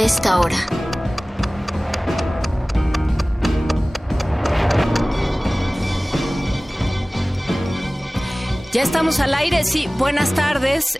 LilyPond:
<<
  \new Staff \with { instrumentName = "Clean electric guitar" } { \clef bass \time 4/4 \key fis \minor \tempo 4 = 89 <e b e'>8 <e b>8 <e b e'>8 b8 <e b>8 <e b>8 <e b e'>8 <e b>8 | <dis ais dis'>8 <dis ais>8 <dis ais dis'>8 <dis ais>8 <dis ais>8 <dis ais>8 <dis ais dis'>8 <dis ais>8 | <fis ais cis'>8 <fis ais>8 <fis ais cis'>8 <fis ais>8 <fis ais>8 <fis ais>8 <fis ais cis'>8 <fis ais>8 | <b, fis b>8 <b, fis>8 <b, fis b>8 <b, fis>8 <b, fis>8 <b, fis>8 <b, fis b>8 <b, fis>8 | }
  \new Staff \with { instrumentName = "Picked electric bass" } { \clef bass \time 4/4 \key fis \minor e,,8 e,,8 b,,4 e,,8 e,,8 e,,8 b,,8 | dis,4 dis,4 dis,8 dis,8 ais,8 dis,8 | fis,,8 fis,,8 cis,4 fis,,8 fis,,8 fis,,8 cis,8 | b,,4 b,,4 b,,8 b,,8 fis,8 b,,8 | }
  \new DrumStaff \with { instrumentName = "Drums" } \drummode { \time 4/4 <hho bd>8 <hho bd>8 <hho sn>8 <hho bd>8 <hho bd>8 hho8 <hho sn>8 hho8 | <hho bd>8 <hho bd>8 <hho sn>8 <hho bd>8 <hho bd>8 hho8 <hho sn>8 hho8 | <hho bd>8 hho8 <hho sn>8 <hho bd>8 <hho bd>8 hho8 <hho sn>8 hho8 | <hho bd>8 <hho bd>8 <hho sn>8 <hho bd>8 <hho bd>8 hho8 <hho sn>8 hho8 | }
>>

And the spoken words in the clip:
esta hora. Ya estamos al aire, sí, buenas tardes.